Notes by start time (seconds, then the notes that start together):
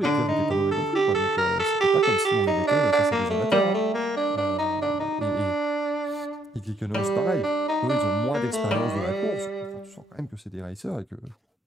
0.03 D3 D4
0.28 D#4
0.50 G4
0.71 A4
0.95 G4
1.14 A4
1.38 A#4
1.59 A4
1.81 G4
2.03 A4
2.25 G4
2.47 D#4
2.67 D4
2.92 D4
3.12 A#3
3.30 A3
3.51 G3
3.74 A3
3.94 A#3
4.17 D4
4.37 D4
4.59 D#4
4.82 D4
5.00 D#4
5.21 D4
6.94 G3
7.43 D4
7.68 D#4
7.89 D4
8.34 A#3
8.53 A3
8.71 D#3 G3
9.13 G3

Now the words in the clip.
Les pilotes n'étaient pas mauvais non plus, quoi. Donc, euh, c'était pas comme si on les mettait euh, face à des amateurs. hein. Et, et, et pareil. Eux, ils ont moins d'expérience de la course. Enfin, tu sens quand même que c'est des racers et que